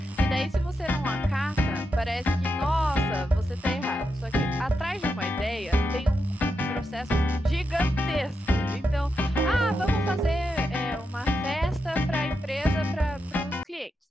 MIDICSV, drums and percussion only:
0, 0, Header, 1, 3, 480
1, 0, Start_track
1, 0, Key_signature, -3, "minor"
1, 0, Tempo, 346220
1, 750, Time_signature, 4, 2, 24, 8
1, 18898, End_track
2, 0, Start_track
2, 0, Title_t, "Two-headed folk drums"
2, 262, Note_on_c, 9, 37, 72
2, 271, Note_on_c, 9, 36, 75
2, 401, Note_off_c, 9, 37, 0
2, 410, Note_off_c, 9, 36, 0
2, 749, Note_on_c, 9, 36, 78
2, 887, Note_off_c, 9, 36, 0
2, 1231, Note_on_c, 9, 37, 76
2, 1369, Note_off_c, 9, 37, 0
2, 2189, Note_on_c, 9, 36, 72
2, 2193, Note_on_c, 9, 37, 73
2, 2328, Note_off_c, 9, 36, 0
2, 2332, Note_off_c, 9, 37, 0
2, 2665, Note_on_c, 9, 36, 82
2, 2804, Note_off_c, 9, 36, 0
2, 3153, Note_on_c, 9, 37, 80
2, 3292, Note_off_c, 9, 37, 0
2, 3626, Note_on_c, 9, 37, 68
2, 3764, Note_off_c, 9, 37, 0
2, 4106, Note_on_c, 9, 36, 74
2, 4110, Note_on_c, 9, 37, 77
2, 4245, Note_off_c, 9, 36, 0
2, 4248, Note_off_c, 9, 37, 0
2, 4586, Note_on_c, 9, 36, 81
2, 4724, Note_off_c, 9, 36, 0
2, 5064, Note_on_c, 9, 37, 77
2, 5203, Note_off_c, 9, 37, 0
2, 5553, Note_on_c, 9, 37, 66
2, 5692, Note_off_c, 9, 37, 0
2, 6024, Note_on_c, 9, 36, 75
2, 6029, Note_on_c, 9, 37, 78
2, 6163, Note_off_c, 9, 36, 0
2, 6168, Note_off_c, 9, 37, 0
2, 6504, Note_on_c, 9, 36, 78
2, 6643, Note_off_c, 9, 36, 0
2, 6973, Note_on_c, 9, 37, 79
2, 7112, Note_off_c, 9, 37, 0
2, 7453, Note_on_c, 9, 37, 67
2, 7592, Note_off_c, 9, 37, 0
2, 7935, Note_on_c, 9, 36, 77
2, 7935, Note_on_c, 9, 37, 75
2, 8073, Note_off_c, 9, 36, 0
2, 8073, Note_off_c, 9, 37, 0
2, 8415, Note_on_c, 9, 36, 82
2, 8554, Note_off_c, 9, 36, 0
2, 8896, Note_on_c, 9, 37, 81
2, 9034, Note_off_c, 9, 37, 0
2, 9852, Note_on_c, 9, 36, 74
2, 9852, Note_on_c, 9, 37, 75
2, 9990, Note_off_c, 9, 36, 0
2, 9991, Note_off_c, 9, 37, 0
2, 10333, Note_on_c, 9, 36, 85
2, 10471, Note_off_c, 9, 36, 0
2, 10805, Note_on_c, 9, 37, 80
2, 10944, Note_off_c, 9, 37, 0
2, 11767, Note_on_c, 9, 37, 76
2, 11775, Note_on_c, 9, 36, 76
2, 11906, Note_off_c, 9, 37, 0
2, 11913, Note_off_c, 9, 36, 0
2, 12258, Note_on_c, 9, 36, 80
2, 12397, Note_off_c, 9, 36, 0
2, 12742, Note_on_c, 9, 37, 82
2, 12880, Note_off_c, 9, 37, 0
2, 13699, Note_on_c, 9, 37, 73
2, 13701, Note_on_c, 9, 36, 80
2, 13838, Note_off_c, 9, 37, 0
2, 13839, Note_off_c, 9, 36, 0
2, 14181, Note_on_c, 9, 36, 78
2, 14319, Note_off_c, 9, 36, 0
2, 14661, Note_on_c, 9, 37, 74
2, 14800, Note_off_c, 9, 37, 0
2, 15157, Note_on_c, 9, 37, 68
2, 15296, Note_off_c, 9, 37, 0
2, 15627, Note_on_c, 9, 36, 72
2, 15627, Note_on_c, 9, 37, 71
2, 15766, Note_off_c, 9, 36, 0
2, 15766, Note_off_c, 9, 37, 0
2, 16107, Note_on_c, 9, 36, 83
2, 16246, Note_off_c, 9, 36, 0
2, 16590, Note_on_c, 9, 37, 81
2, 16729, Note_off_c, 9, 37, 0
2, 17543, Note_on_c, 9, 37, 80
2, 17545, Note_on_c, 9, 36, 79
2, 17681, Note_off_c, 9, 37, 0
2, 17683, Note_off_c, 9, 36, 0
2, 18026, Note_on_c, 9, 36, 84
2, 18164, Note_off_c, 9, 36, 0
2, 18511, Note_on_c, 9, 37, 79
2, 18649, Note_off_c, 9, 37, 0
2, 18898, End_track
3, 0, Start_track
3, 0, Title_t, "Drums"
3, 264, Note_on_c, 9, 73, 63
3, 283, Note_on_c, 9, 56, 60
3, 283, Note_on_c, 9, 63, 79
3, 402, Note_off_c, 9, 73, 0
3, 421, Note_off_c, 9, 56, 0
3, 422, Note_off_c, 9, 63, 0
3, 505, Note_on_c, 9, 73, 65
3, 643, Note_off_c, 9, 73, 0
3, 748, Note_on_c, 9, 74, 64
3, 754, Note_on_c, 9, 56, 102
3, 887, Note_off_c, 9, 74, 0
3, 892, Note_off_c, 9, 56, 0
3, 1234, Note_on_c, 9, 73, 71
3, 1242, Note_on_c, 9, 56, 66
3, 1244, Note_on_c, 9, 63, 80
3, 1372, Note_off_c, 9, 73, 0
3, 1381, Note_off_c, 9, 56, 0
3, 1383, Note_off_c, 9, 63, 0
3, 1472, Note_on_c, 9, 73, 70
3, 1611, Note_off_c, 9, 73, 0
3, 1712, Note_on_c, 9, 74, 72
3, 1717, Note_on_c, 9, 56, 79
3, 1851, Note_off_c, 9, 74, 0
3, 1856, Note_off_c, 9, 56, 0
3, 2182, Note_on_c, 9, 63, 82
3, 2182, Note_on_c, 9, 64, 84
3, 2185, Note_on_c, 9, 73, 64
3, 2205, Note_on_c, 9, 56, 62
3, 2321, Note_off_c, 9, 63, 0
3, 2321, Note_off_c, 9, 64, 0
3, 2324, Note_off_c, 9, 73, 0
3, 2343, Note_off_c, 9, 56, 0
3, 2426, Note_on_c, 9, 73, 71
3, 2564, Note_off_c, 9, 73, 0
3, 2666, Note_on_c, 9, 74, 64
3, 2676, Note_on_c, 9, 56, 108
3, 2805, Note_off_c, 9, 74, 0
3, 2814, Note_off_c, 9, 56, 0
3, 3141, Note_on_c, 9, 73, 68
3, 3145, Note_on_c, 9, 63, 79
3, 3154, Note_on_c, 9, 56, 62
3, 3279, Note_off_c, 9, 73, 0
3, 3283, Note_off_c, 9, 63, 0
3, 3293, Note_off_c, 9, 56, 0
3, 3380, Note_on_c, 9, 73, 72
3, 3519, Note_off_c, 9, 73, 0
3, 3613, Note_on_c, 9, 74, 73
3, 3628, Note_on_c, 9, 56, 82
3, 3751, Note_off_c, 9, 74, 0
3, 3766, Note_off_c, 9, 56, 0
3, 4096, Note_on_c, 9, 63, 88
3, 4107, Note_on_c, 9, 73, 62
3, 4121, Note_on_c, 9, 56, 61
3, 4121, Note_on_c, 9, 66, 63
3, 4235, Note_off_c, 9, 63, 0
3, 4246, Note_off_c, 9, 73, 0
3, 4260, Note_off_c, 9, 56, 0
3, 4260, Note_off_c, 9, 66, 0
3, 4351, Note_on_c, 9, 73, 69
3, 4489, Note_off_c, 9, 73, 0
3, 4586, Note_on_c, 9, 74, 67
3, 4592, Note_on_c, 9, 56, 105
3, 4725, Note_off_c, 9, 74, 0
3, 4731, Note_off_c, 9, 56, 0
3, 5061, Note_on_c, 9, 73, 71
3, 5076, Note_on_c, 9, 63, 78
3, 5082, Note_on_c, 9, 56, 65
3, 5200, Note_off_c, 9, 73, 0
3, 5215, Note_off_c, 9, 63, 0
3, 5220, Note_off_c, 9, 56, 0
3, 5294, Note_on_c, 9, 73, 69
3, 5432, Note_off_c, 9, 73, 0
3, 5541, Note_on_c, 9, 74, 71
3, 5559, Note_on_c, 9, 56, 77
3, 5680, Note_off_c, 9, 74, 0
3, 5698, Note_off_c, 9, 56, 0
3, 6021, Note_on_c, 9, 73, 67
3, 6037, Note_on_c, 9, 56, 68
3, 6037, Note_on_c, 9, 66, 65
3, 6039, Note_on_c, 9, 63, 85
3, 6039, Note_on_c, 9, 64, 84
3, 6159, Note_off_c, 9, 73, 0
3, 6176, Note_off_c, 9, 56, 0
3, 6176, Note_off_c, 9, 66, 0
3, 6178, Note_off_c, 9, 63, 0
3, 6178, Note_off_c, 9, 64, 0
3, 6262, Note_on_c, 9, 73, 68
3, 6401, Note_off_c, 9, 73, 0
3, 6502, Note_on_c, 9, 74, 65
3, 6530, Note_on_c, 9, 56, 102
3, 6641, Note_off_c, 9, 74, 0
3, 6669, Note_off_c, 9, 56, 0
3, 6977, Note_on_c, 9, 73, 66
3, 6989, Note_on_c, 9, 63, 78
3, 6995, Note_on_c, 9, 56, 59
3, 7115, Note_off_c, 9, 73, 0
3, 7127, Note_off_c, 9, 63, 0
3, 7134, Note_off_c, 9, 56, 0
3, 7225, Note_on_c, 9, 73, 69
3, 7364, Note_off_c, 9, 73, 0
3, 7454, Note_on_c, 9, 74, 69
3, 7465, Note_on_c, 9, 56, 77
3, 7592, Note_off_c, 9, 74, 0
3, 7604, Note_off_c, 9, 56, 0
3, 7930, Note_on_c, 9, 73, 66
3, 7941, Note_on_c, 9, 63, 82
3, 7948, Note_on_c, 9, 56, 68
3, 7948, Note_on_c, 9, 66, 68
3, 8068, Note_off_c, 9, 73, 0
3, 8080, Note_off_c, 9, 63, 0
3, 8086, Note_off_c, 9, 56, 0
3, 8086, Note_off_c, 9, 66, 0
3, 8176, Note_on_c, 9, 73, 66
3, 8315, Note_off_c, 9, 73, 0
3, 8406, Note_on_c, 9, 56, 101
3, 8419, Note_on_c, 9, 74, 70
3, 8544, Note_off_c, 9, 56, 0
3, 8557, Note_off_c, 9, 74, 0
3, 8898, Note_on_c, 9, 56, 63
3, 8904, Note_on_c, 9, 73, 69
3, 8907, Note_on_c, 9, 63, 78
3, 9036, Note_off_c, 9, 56, 0
3, 9042, Note_off_c, 9, 73, 0
3, 9046, Note_off_c, 9, 63, 0
3, 9132, Note_on_c, 9, 73, 70
3, 9154, Note_on_c, 9, 64, 66
3, 9271, Note_off_c, 9, 73, 0
3, 9293, Note_off_c, 9, 64, 0
3, 9377, Note_on_c, 9, 56, 76
3, 9382, Note_on_c, 9, 74, 71
3, 9516, Note_off_c, 9, 56, 0
3, 9520, Note_off_c, 9, 74, 0
3, 9852, Note_on_c, 9, 56, 69
3, 9852, Note_on_c, 9, 66, 69
3, 9868, Note_on_c, 9, 73, 67
3, 9869, Note_on_c, 9, 63, 84
3, 9869, Note_on_c, 9, 64, 86
3, 9991, Note_off_c, 9, 56, 0
3, 9991, Note_off_c, 9, 66, 0
3, 10006, Note_off_c, 9, 73, 0
3, 10008, Note_off_c, 9, 63, 0
3, 10008, Note_off_c, 9, 64, 0
3, 10096, Note_on_c, 9, 73, 69
3, 10235, Note_off_c, 9, 73, 0
3, 10332, Note_on_c, 9, 56, 100
3, 10341, Note_on_c, 9, 74, 69
3, 10470, Note_off_c, 9, 56, 0
3, 10480, Note_off_c, 9, 74, 0
3, 10813, Note_on_c, 9, 56, 64
3, 10821, Note_on_c, 9, 73, 69
3, 10827, Note_on_c, 9, 63, 75
3, 10951, Note_off_c, 9, 56, 0
3, 10959, Note_off_c, 9, 73, 0
3, 10966, Note_off_c, 9, 63, 0
3, 11061, Note_on_c, 9, 73, 65
3, 11199, Note_off_c, 9, 73, 0
3, 11293, Note_on_c, 9, 56, 80
3, 11302, Note_on_c, 9, 74, 73
3, 11431, Note_off_c, 9, 56, 0
3, 11441, Note_off_c, 9, 74, 0
3, 11776, Note_on_c, 9, 56, 65
3, 11776, Note_on_c, 9, 66, 70
3, 11783, Note_on_c, 9, 63, 84
3, 11787, Note_on_c, 9, 73, 68
3, 11915, Note_off_c, 9, 56, 0
3, 11915, Note_off_c, 9, 66, 0
3, 11922, Note_off_c, 9, 63, 0
3, 11926, Note_off_c, 9, 73, 0
3, 12026, Note_on_c, 9, 73, 68
3, 12165, Note_off_c, 9, 73, 0
3, 12261, Note_on_c, 9, 56, 105
3, 12266, Note_on_c, 9, 74, 72
3, 12400, Note_off_c, 9, 56, 0
3, 12404, Note_off_c, 9, 74, 0
3, 12735, Note_on_c, 9, 63, 83
3, 12742, Note_on_c, 9, 56, 63
3, 12750, Note_on_c, 9, 73, 70
3, 12873, Note_off_c, 9, 63, 0
3, 12881, Note_off_c, 9, 56, 0
3, 12889, Note_off_c, 9, 73, 0
3, 12994, Note_on_c, 9, 73, 68
3, 12997, Note_on_c, 9, 65, 98
3, 13133, Note_off_c, 9, 73, 0
3, 13136, Note_off_c, 9, 65, 0
3, 13164, Note_on_c, 9, 65, 73
3, 13230, Note_on_c, 9, 74, 74
3, 13254, Note_on_c, 9, 56, 80
3, 13303, Note_off_c, 9, 65, 0
3, 13320, Note_on_c, 9, 65, 91
3, 13369, Note_off_c, 9, 74, 0
3, 13393, Note_off_c, 9, 56, 0
3, 13458, Note_off_c, 9, 65, 0
3, 13458, Note_on_c, 9, 63, 71
3, 13471, Note_on_c, 9, 65, 82
3, 13597, Note_off_c, 9, 63, 0
3, 13609, Note_off_c, 9, 65, 0
3, 13635, Note_on_c, 9, 66, 70
3, 13696, Note_on_c, 9, 63, 82
3, 13696, Note_on_c, 9, 64, 82
3, 13711, Note_on_c, 9, 73, 65
3, 13716, Note_on_c, 9, 56, 60
3, 13773, Note_off_c, 9, 66, 0
3, 13801, Note_on_c, 9, 66, 68
3, 13835, Note_off_c, 9, 63, 0
3, 13835, Note_off_c, 9, 64, 0
3, 13849, Note_off_c, 9, 73, 0
3, 13854, Note_off_c, 9, 56, 0
3, 13940, Note_off_c, 9, 66, 0
3, 13948, Note_on_c, 9, 73, 67
3, 13956, Note_on_c, 9, 66, 95
3, 14087, Note_off_c, 9, 73, 0
3, 14094, Note_off_c, 9, 66, 0
3, 14121, Note_on_c, 9, 66, 93
3, 14186, Note_on_c, 9, 74, 67
3, 14213, Note_on_c, 9, 56, 99
3, 14260, Note_off_c, 9, 66, 0
3, 14324, Note_off_c, 9, 74, 0
3, 14352, Note_off_c, 9, 56, 0
3, 14663, Note_on_c, 9, 73, 70
3, 14665, Note_on_c, 9, 63, 79
3, 14674, Note_on_c, 9, 56, 64
3, 14802, Note_off_c, 9, 73, 0
3, 14804, Note_off_c, 9, 63, 0
3, 14813, Note_off_c, 9, 56, 0
3, 14893, Note_on_c, 9, 73, 67
3, 15032, Note_off_c, 9, 73, 0
3, 15138, Note_on_c, 9, 74, 71
3, 15157, Note_on_c, 9, 56, 79
3, 15277, Note_off_c, 9, 74, 0
3, 15295, Note_off_c, 9, 56, 0
3, 15624, Note_on_c, 9, 73, 66
3, 15627, Note_on_c, 9, 63, 83
3, 15633, Note_on_c, 9, 56, 62
3, 15762, Note_off_c, 9, 73, 0
3, 15765, Note_off_c, 9, 63, 0
3, 15772, Note_off_c, 9, 56, 0
3, 15857, Note_on_c, 9, 73, 70
3, 15996, Note_off_c, 9, 73, 0
3, 16106, Note_on_c, 9, 74, 66
3, 16127, Note_on_c, 9, 56, 99
3, 16245, Note_off_c, 9, 74, 0
3, 16266, Note_off_c, 9, 56, 0
3, 16578, Note_on_c, 9, 73, 69
3, 16587, Note_on_c, 9, 63, 81
3, 16598, Note_on_c, 9, 56, 60
3, 16717, Note_off_c, 9, 73, 0
3, 16726, Note_off_c, 9, 63, 0
3, 16737, Note_off_c, 9, 56, 0
3, 16821, Note_on_c, 9, 73, 67
3, 16960, Note_off_c, 9, 73, 0
3, 17062, Note_on_c, 9, 56, 85
3, 17070, Note_on_c, 9, 74, 72
3, 17201, Note_off_c, 9, 56, 0
3, 17208, Note_off_c, 9, 74, 0
3, 17542, Note_on_c, 9, 63, 88
3, 17542, Note_on_c, 9, 64, 88
3, 17551, Note_on_c, 9, 73, 67
3, 17565, Note_on_c, 9, 56, 69
3, 17565, Note_on_c, 9, 66, 65
3, 17680, Note_off_c, 9, 63, 0
3, 17680, Note_off_c, 9, 64, 0
3, 17690, Note_off_c, 9, 73, 0
3, 17703, Note_off_c, 9, 56, 0
3, 17703, Note_off_c, 9, 66, 0
3, 17791, Note_on_c, 9, 73, 68
3, 17930, Note_off_c, 9, 73, 0
3, 18024, Note_on_c, 9, 56, 103
3, 18025, Note_on_c, 9, 74, 65
3, 18162, Note_off_c, 9, 56, 0
3, 18163, Note_off_c, 9, 74, 0
3, 18505, Note_on_c, 9, 73, 69
3, 18508, Note_on_c, 9, 63, 79
3, 18518, Note_on_c, 9, 56, 63
3, 18644, Note_off_c, 9, 73, 0
3, 18647, Note_off_c, 9, 63, 0
3, 18656, Note_off_c, 9, 56, 0
3, 18736, Note_on_c, 9, 73, 70
3, 18874, Note_off_c, 9, 73, 0
3, 18898, End_track
0, 0, End_of_file